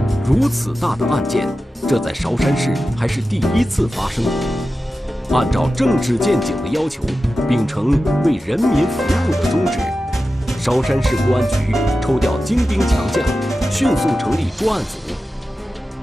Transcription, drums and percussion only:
0.10 closed hi-hat medium
0.32 closed hi-hat soft
0.44 closed hi-hat soft
0.79 closed hi-hat soft
1.00 closed hi-hat soft
1.13 closed hi-hat medium
1.35 closed hi-hat soft
1.48 closed hi-hat soft
1.82 closed hi-hat medium
2.04 closed hi-hat soft
2.17 closed hi-hat soft
2.52 closed hi-hat soft
2.86 closed hi-hat soft
3.08 closed hi-hat soft
3.21 closed hi-hat medium
3.43 closed hi-hat soft
3.56 closed hi-hat soft
3.90 closed hi-hat soft
4.13 closed hi-hat medium
4.25 closed hi-hat soft
4.60 closed hi-hat soft
4.94 closed hi-hat soft
5.29 closed hi-hat medium
5.63 closed hi-hat soft
5.97 closed hi-hat medium
6.20 closed hi-hat medium
6.32 closed hi-hat soft
6.67 closed hi-hat soft
7.01 closed hi-hat medium
7.36 closed hi-hat medium
7.58 closed hi-hat medium
7.71 closed hi-hat soft
8.05 closed hi-hat soft
8.39 closed hi-hat medium
8.62 closed hi-hat medium
8.74 brush sweep soft
8.74 kick soft
8.74 snare soft
9.09 kick soft
9.09 snare medium
9.09 hi-hat pedal medium
9.31 snare soft
9.43 kick soft
9.43 snare medium
9.43 hi-hat pedal medium
9.65 snare soft
9.78 brush sweep soft
9.78 kick soft
9.78 snare soft
10.12 kick soft
10.12 snare medium
10.12 hi-hat pedal medium
10.47 kick soft
10.47 snare medium
10.47 hi-hat pedal medium
10.70 snare soft
10.82 brush sweep soft
10.82 kick soft
10.82 snare soft
11.04 kick medium
11.04 ride medium
11.17 hi-hat pedal medium
11.51 kick soft
11.51 snare medium
11.51 hi-hat pedal medium
11.74 snare soft
11.86 brush sweep soft
11.86 kick soft
11.86 snare soft
12.21 kick soft
12.21 snare medium
12.21 hi-hat pedal medium
12.57 snare soft
12.68 snare medium
12.80 snare medium
12.91 brush sweep soft
12.91 kick medium
12.91 snare soft
12.91 crash medium
13.26 kick soft
13.26 snare medium
13.26 hi-hat pedal soft
13.49 snare soft
13.61 kick soft
13.61 snare medium
13.61 hi-hat pedal soft
13.96 brush sweep soft
13.96 kick soft
13.96 snare soft
14.31 kick soft
14.31 snare soft

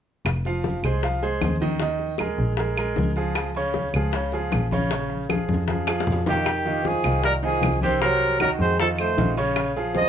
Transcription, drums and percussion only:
0.26 high bongo medium
0.26 high conga soft
0.26 claves medium
0.45 high bongo soft
0.45 high conga soft
0.64 high bongo medium
0.64 high conga medium
0.84 high conga soft
0.84 claves medium
1.03 high bongo medium
1.03 high conga soft
1.22 high bongo soft
1.22 high conga soft
1.41 high bongo soft
1.41 low bongo medium
1.41 high conga medium
1.41 claves medium
1.61 high bongo soft
1.61 high conga medium
1.80 high bongo medium
1.80 high conga soft
1.99 high bongo soft
1.99 high conga soft
2.18 high bongo soft
2.18 high conga medium
2.18 claves medium
2.39 high conga soft
2.57 high bongo medium
2.57 high conga soft
2.77 high bongo soft
2.77 high conga soft
2.77 claves medium
2.96 high bongo soft
2.96 low bongo medium
2.96 high conga medium
3.16 high bongo soft
3.16 high conga soft
3.35 high bongo medium
3.35 high conga soft
3.35 claves medium
3.55 high bongo soft
3.55 high conga soft
3.74 high bongo medium
3.74 high conga medium
3.94 high conga soft
3.94 claves medium
4.13 high bongo medium
4.13 high conga soft
4.32 high bongo soft
4.32 high conga soft
4.52 high bongo soft
4.52 low bongo medium
4.52 high conga medium
4.52 claves medium
4.71 high bongo soft
4.71 high conga medium
4.91 high bongo medium
4.91 high conga soft
5.10 high bongo soft
5.10 high conga soft
5.29 high bongo medium
5.29 high conga medium
5.29 claves medium
5.49 high conga medium
5.68 high bongo medium
5.68 high conga medium
5.87 high bongo medium
5.87 claves medium
6.00 high bongo loud
6.07 low conga medium
6.26 low bongo medium
6.26 low conga medium
6.46 high bongo medium
6.46 high conga soft
6.46 claves medium
6.66 high bongo soft
6.66 high conga soft
6.85 high bongo soft
6.85 high conga medium
7.04 high conga soft
7.04 claves medium
7.24 high bongo medium
7.24 high conga soft
7.43 high bongo soft
7.43 high conga soft
7.62 high bongo soft
7.62 low bongo medium
7.62 high conga medium
7.62 claves medium
7.81 high bongo soft
7.81 high conga medium
8.01 high bongo medium
8.01 high conga soft
8.21 high bongo soft
8.21 high conga soft
8.40 high bongo medium
8.40 high conga medium
8.40 claves medium
8.59 high conga soft
8.79 high bongo medium
8.79 high conga soft
8.99 high bongo soft
8.99 high conga soft
8.99 claves medium
9.18 high bongo soft
9.18 low bongo medium
9.18 high conga medium
9.37 high bongo soft
9.37 high conga soft
9.56 high bongo medium
9.56 high conga soft
9.56 claves medium
9.76 high bongo soft
9.76 high conga soft
9.95 high bongo medium
9.95 high conga medium

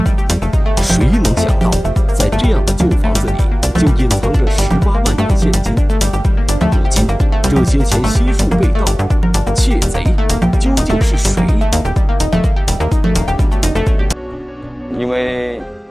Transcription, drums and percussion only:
0.06 kick loud
0.06 shaker soft
0.18 shaker soft
0.30 open hi-hat loud
0.30 shaker medium
0.42 shaker soft
0.53 kick loud
0.53 shaker soft
0.77 open hi-hat medium
0.77 shaker medium
0.90 low conga medium
0.90 shaker soft
1.01 kick loud
1.01 shaker soft
1.13 shaker soft
1.25 open hi-hat loud
1.25 shaker medium
1.37 shaker soft
1.49 kick loud
1.49 shaker soft
1.61 low conga loud
1.61 shaker soft
1.72 open hi-hat medium
1.72 shaker medium
1.85 shaker soft
1.96 kick loud
1.96 shaker soft
2.09 shaker soft
2.20 open hi-hat loud
2.20 shaker medium
2.32 shaker soft
2.44 kick loud
2.44 shaker soft
2.68 open hi-hat medium
2.68 shaker medium
2.80 low conga medium
2.80 shaker soft
2.91 kick loud
2.91 shaker soft
3.15 open hi-hat loud
3.15 shaker medium
3.28 shaker soft
3.39 kick loud
3.39 shaker soft
3.63 open hi-hat medium
3.63 shaker medium
3.75 low conga medium
3.75 shaker soft
3.87 kick loud
3.87 shaker soft
3.99 shaker soft
4.11 open hi-hat loud
4.11 shaker medium
4.23 shaker soft
4.34 kick loud
4.34 shaker soft
4.58 open hi-hat medium
4.58 shaker medium
4.71 low conga medium
4.71 shaker soft
4.82 kick loud
4.82 shaker soft
5.06 open hi-hat loud
5.06 shaker medium
5.18 shaker soft
5.30 kick loud
5.30 shaker soft
5.42 low conga medium
5.53 open hi-hat loud
5.53 shaker medium
5.66 shaker soft
5.77 kick loud
5.77 shaker soft
5.90 shaker soft
6.01 open hi-hat loud
6.01 shaker medium
6.13 shaker soft
6.25 kick loud
6.25 shaker soft
6.49 open hi-hat medium
6.49 shaker medium
6.61 low conga medium
6.61 shaker soft
6.72 kick loud
6.72 shaker soft
6.96 open hi-hat loud
6.96 shaker medium
7.09 shaker soft
7.20 kick loud
7.20 shaker soft
7.44 open hi-hat medium
7.44 shaker medium
7.56 low conga medium
7.56 shaker soft
7.68 kick loud
7.68 shaker soft
7.80 shaker soft
7.92 open hi-hat loud
7.92 shaker medium
8.04 shaker soft
8.15 kick loud
8.15 shaker soft
8.39 open hi-hat medium
8.39 shaker medium
8.52 low conga medium
8.52 shaker soft
8.63 kick loud
8.63 shaker soft
8.87 open hi-hat loud
8.87 shaker medium
8.99 shaker soft
9.11 kick loud
9.11 shaker soft
9.23 low conga medium
9.34 open hi-hat medium
9.34 shaker medium
9.47 shaker soft
9.58 kick loud
9.58 shaker soft
9.71 shaker soft
9.82 open hi-hat loud
9.82 shaker medium
9.94 shaker soft
10.06 kick loud
10.06 shaker soft
10.30 open hi-hat medium
10.30 shaker medium
10.42 low conga medium
10.42 shaker soft
10.53 kick loud
10.53 shaker soft
10.77 open hi-hat loud
10.77 shaker medium
10.90 shaker soft
11.01 kick loud
11.01 shaker soft
11.25 open hi-hat loud
11.25 shaker medium
11.37 low conga medium
11.37 shaker soft
11.49 kick loud
11.49 shaker soft
11.61 shaker soft
11.73 open hi-hat loud
11.73 shaker medium
11.85 shaker soft
11.96 kick loud
11.96 shaker soft
12.20 open hi-hat medium
12.20 shaker medium
12.32 low conga medium
12.32 shaker soft
12.44 kick loud
12.44 shaker soft
12.68 open hi-hat loud
12.68 shaker medium
12.80 shaker soft
12.91 kick loud
12.91 shaker soft
13.04 low conga medium
13.15 open hi-hat medium
13.15 shaker medium
13.28 shaker soft
13.39 kick loud
13.39 shaker soft
13.51 shaker soft
13.63 open hi-hat loud
13.63 shaker medium
13.75 shaker soft
13.87 kick loud
13.87 shaker soft

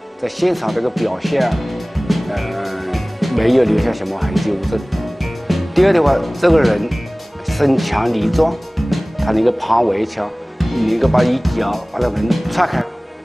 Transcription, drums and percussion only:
0.39 snare soft
0.54 snare soft
0.67 snare medium
0.96 snare medium
1.24 snare medium
1.40 snare medium
1.52 kick medium
1.52 crash medium
1.68 snare soft
1.80 closed hi-hat medium
1.95 kick medium
1.95 closed hi-hat soft
2.10 snare loud
2.23 closed hi-hat soft
2.37 kick medium
2.37 closed hi-hat medium
2.52 closed hi-hat soft
2.65 closed hi-hat medium
2.80 closed hi-hat soft
2.93 kick medium
2.93 closed hi-hat medium
3.08 closed hi-hat medium
3.22 snare medium
3.37 kick medium
3.50 closed hi-hat medium
3.65 closed hi-hat soft
3.78 kick loud
3.78 closed hi-hat medium
3.93 closed hi-hat soft
4.06 closed hi-hat medium
4.21 kick medium
4.21 closed hi-hat soft
4.36 snare loud
4.63 kick medium
4.63 closed hi-hat medium
4.78 closed hi-hat soft
4.92 kick medium
4.92 closed hi-hat medium
5.07 closed hi-hat soft
5.21 kick medium
5.21 closed hi-hat medium
5.35 closed hi-hat soft
5.50 snare loud
5.77 kick medium
5.77 closed hi-hat medium
5.93 closed hi-hat soft
6.06 kick medium
6.06 closed hi-hat medium
6.22 snare soft
6.35 closed hi-hat medium
6.49 kick medium
6.49 closed hi-hat soft
6.64 snare medium
6.78 closed hi-hat soft
6.91 kick medium
6.91 closed hi-hat medium
7.06 closed hi-hat soft
7.19 closed hi-hat medium
7.48 kick medium
7.48 closed hi-hat medium
7.63 closed hi-hat soft
7.78 snare medium
7.92 kick medium
7.92 closed hi-hat soft
8.05 closed hi-hat medium
8.21 closed hi-hat soft
8.34 kick loud
8.34 closed hi-hat medium
8.50 snare soft
8.62 closed hi-hat medium
8.77 kick medium
8.77 closed hi-hat soft
8.92 snare loud
9.05 closed hi-hat soft
9.19 kick medium
9.19 closed hi-hat medium
9.34 closed hi-hat soft
10.60 kick loud
10.60 crash medium
10.75 snare soft
10.75 closed hi-hat soft
10.88 closed hi-hat medium
11.03 kick medium
11.03 closed hi-hat soft
11.18 snare loud
11.32 closed hi-hat soft
11.45 kick loud
11.45 closed hi-hat medium
11.59 closed hi-hat soft
11.73 closed hi-hat medium
11.88 closed hi-hat soft
12.01 kick medium
12.01 closed hi-hat medium
12.16 closed hi-hat medium
12.30 snare loud
12.44 closed hi-hat soft
12.57 open hi-hat medium
12.73 closed hi-hat soft

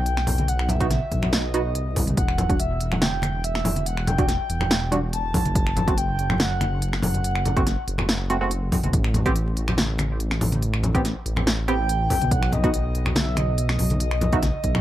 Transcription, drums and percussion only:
0.06 closed hi-hat medium
0.17 finger snap medium
0.17 snare soft
0.27 open hi-hat loud
0.27 low conga loud
0.38 closed hi-hat soft
0.38 high conga medium
0.48 closed hi-hat medium
0.59 finger snap medium
0.69 closed hi-hat medium
0.69 low conga medium
0.81 kick loud
0.81 closed hi-hat soft
0.91 snare soft
0.91 closed hi-hat medium
0.91 high conga medium
1.12 kick medium
1.12 closed hi-hat medium
1.23 finger snap medium
1.23 low conga medium
1.33 snare loud
1.33 closed hi-hat medium
1.54 closed hi-hat medium
1.75 closed hi-hat medium
1.96 kick medium
1.96 open hi-hat loud
1.96 low conga loud
2.07 closed hi-hat soft
2.07 high conga medium
2.17 kick loud
2.17 closed hi-hat medium
2.28 finger snap medium
2.38 closed hi-hat medium
2.38 low conga loud
2.50 kick loud
2.50 closed hi-hat soft
2.60 closed hi-hat medium
2.81 closed hi-hat medium
2.92 finger snap medium
2.92 low conga medium
3.02 snare loud
3.02 closed hi-hat medium
3.02 high conga loud
3.22 finger snap medium
3.22 closed hi-hat medium
3.22 high conga loud
3.44 closed hi-hat medium
3.55 finger snap medium
3.55 snare soft
3.65 open hi-hat medium
3.65 low conga loud
3.76 closed hi-hat soft
3.76 high conga medium
3.86 closed hi-hat medium
3.97 finger snap medium
4.07 closed hi-hat medium
4.07 low conga medium
4.18 kick loud
4.18 closed hi-hat soft
4.29 snare soft
4.29 closed hi-hat medium
4.50 closed hi-hat medium
4.61 finger snap medium
4.61 low conga medium
4.71 snare loud
4.71 closed hi-hat medium
4.92 closed hi-hat medium
5.13 closed hi-hat medium
5.34 kick medium
5.34 open hi-hat medium
5.34 low conga loud
5.45 closed hi-hat soft
5.45 high conga medium
5.55 kick loud
5.55 closed hi-hat medium
5.67 finger snap medium
5.77 closed hi-hat medium
5.77 low conga medium
5.88 kick loud
5.88 closed hi-hat soft
5.98 closed hi-hat medium
6.19 closed hi-hat medium
6.30 finger snap medium
6.30 low conga medium
6.40 snare loud
6.40 closed hi-hat medium
6.40 high conga loud
6.61 finger snap medium
6.61 closed hi-hat medium
6.61 high conga loud
6.82 closed hi-hat medium
6.93 finger snap medium
6.93 snare soft
7.03 open hi-hat medium
7.03 low conga loud
7.14 closed hi-hat soft
7.14 high conga medium
7.24 closed hi-hat medium
7.35 finger snap medium
7.45 closed hi-hat medium
7.45 low conga loud
7.57 kick loud
7.57 closed hi-hat soft
7.67 snare soft
7.67 closed hi-hat medium
7.88 closed hi-hat medium
7.98 finger snap medium
7.98 low conga medium
8.09 snare loud
8.09 closed hi-hat medium
8.30 closed hi-hat medium
8.51 closed hi-hat medium
8.72 kick medium
8.72 open hi-hat medium
8.72 low conga loud
8.83 closed hi-hat soft
8.83 high conga medium
8.93 kick loud
8.93 closed hi-hat medium
9.04 finger snap medium
9.14 closed hi-hat medium
9.14 low conga loud
9.26 kick loud
9.26 closed hi-hat soft
9.36 closed hi-hat medium
9.57 closed hi-hat medium
9.68 finger snap medium
9.68 low conga medium
9.78 snare loud
9.78 closed hi-hat medium
9.78 high conga medium
9.99 finger snap medium
9.99 closed hi-hat medium
9.99 high conga medium
10.20 closed hi-hat medium
10.31 finger snap medium
10.31 snare soft
10.41 open hi-hat medium
10.41 low conga loud
10.52 closed hi-hat soft
10.52 high conga medium
10.62 closed hi-hat medium
10.74 finger snap medium
10.83 closed hi-hat medium
10.83 low conga loud
10.95 kick loud
10.95 closed hi-hat soft
11.05 snare soft
11.05 closed hi-hat medium
11.26 closed hi-hat soft
11.36 finger snap medium
11.36 low conga medium
11.47 snare loud
11.47 closed hi-hat medium
11.68 closed hi-hat medium
11.89 closed hi-hat medium
12.10 kick medium
12.10 open hi-hat medium
12.10 low conga loud
12.21 closed hi-hat soft
12.21 high conga medium
12.31 kick loud
12.31 closed hi-hat medium
12.43 finger snap medium
12.52 closed hi-hat medium
12.52 low conga medium
12.64 kick loud
12.64 closed hi-hat soft
12.74 closed hi-hat medium
12.95 closed hi-hat medium
13.06 finger snap medium
13.06 low conga medium
13.16 snare loud
13.16 closed hi-hat medium
13.16 high conga loud
13.37 finger snap medium
13.37 closed hi-hat medium
13.37 high conga loud
13.58 closed hi-hat medium
13.69 finger snap medium
13.69 snare soft
13.79 open hi-hat loud
13.79 low conga medium
13.90 closed hi-hat soft
13.90 high conga medium
14.00 closed hi-hat medium
14.11 finger snap medium
14.21 closed hi-hat medium
14.21 low conga medium
14.32 kick loud
14.32 closed hi-hat soft
14.43 snare soft
14.43 closed hi-hat medium
14.43 high conga medium
14.64 kick medium
14.64 closed hi-hat medium
14.75 finger snap medium
14.75 low conga medium

